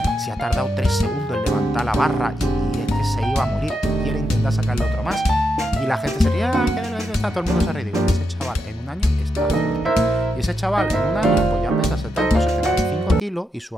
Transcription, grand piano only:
X:1
M:4/4
L:1/8
Q:"Swing" 1/4=127
K:F
V:1 name="Grand piano"
_a f d B _A c z2 | z4 b g e _e- | _e z3 e g a f | e G c _g4- g |
z6 z [DGBd] | [_E_e] [=EBc=e]2 z2 [_E_e] [=EBc=e] [Fcdf]- | [Fcdf] z2 [_EAc_e] [^Ecd^e] [^Fcde^f]2 z |]
V:2 name="Grand piano"
z6 [D,_A,CG] z | [D,_A,CG] z [D,A,CG]3 z3 | [_E,A,DG]4- [E,A,DG] z3 | z3 [D,B,C_G] z3 [F,^A,D=G] |
z [F,B,DG] z6 | [E,B,DA] z6 [_E,A,DG] | z [_E,A,DG] z4 z [=E,^A,D=A] |]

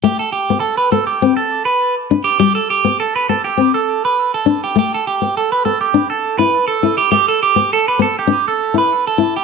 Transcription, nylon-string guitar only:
X:1
M:4/4
L:1/16
Q:"Swing 16ths" 1/4=102
K:G
V:1 name="Nylon-string guitar"
A,2 z B,2 z B,2 C2 z4 D2 | G,2 z B,2 z B,2 C2 z4 D2 | A,2 z B,2 z B,2 D2 z E2 z E2 | z3 B,2 z B,2 D2 z E2 z E2 |]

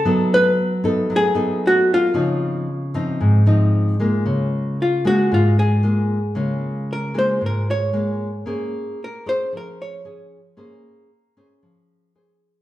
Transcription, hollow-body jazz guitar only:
X:1
M:4/4
L:1/8
Q:1/4=114
K:Db
V:1 name="Hollow-body jazz guitar"
=A _c3 _A2 G F- | F6 z2 | z2 F G F A3 | z2 B c B d3 |
z2 B c B d3 | z8 |]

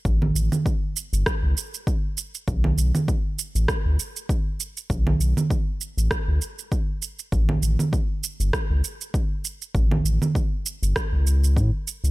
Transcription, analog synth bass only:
X:1
M:4/4
L:1/16
Q:"Swing 16ths" 1/4=99
K:Amix
V:1 name="Analog synth bass" clef=bass
A,,,2 A,,, z4 G,,, z C,, z6 | B,,,2 B,,, z4 A,,, z D,, z6 | B,,,2 B,,, z4 A,,, z D,, z6 | A,,,2 A,,, z4 G,,, z C,, z6 |
A,,,2 A,,, z4 G,,, z C,,3 A,, z2 C,, |]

